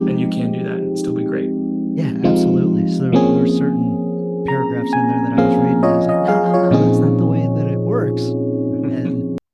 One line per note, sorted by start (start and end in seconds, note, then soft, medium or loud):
0.00 2.19 F3 medium
0.00 2.20 G#3 medium
0.00 2.20 C4 medium
0.00 2.20 D#4 medium
0.00 2.24 G4 medium
2.23 3.11 F3 medium
2.23 3.13 G#3 medium
2.23 3.13 C4 medium
2.23 3.14 D#4 medium
2.23 3.14 F4 medium
3.12 5.33 F3 medium
3.12 5.33 A#3 medium
3.12 5.34 C4 medium
3.12 5.34 C#4 medium
3.12 5.34 G#4 medium
4.48 4.90 A#5 medium
4.93 5.34 G#5 medium
5.37 6.70 F3 medium
5.37 6.72 A#3 soft
5.37 6.71 C4 medium
5.37 6.71 C#4 soft
5.37 5.83 G#4 medium
5.37 5.79 F5 medium
5.83 6.07 F4 medium
5.83 6.07 C#5 medium
5.83 6.08 D#5 medium
6.09 6.26 D#5 medium
6.28 6.52 G#4 medium
6.28 6.52 F5 medium
6.54 6.96 F4 medium
6.54 6.96 C#5 medium
6.71 9.38 A#2 medium
6.71 9.38 F3 medium
6.71 9.38 C4 medium
6.71 9.38 C#4 medium
6.71 9.38 D#4 medium
6.71 9.38 G#4 medium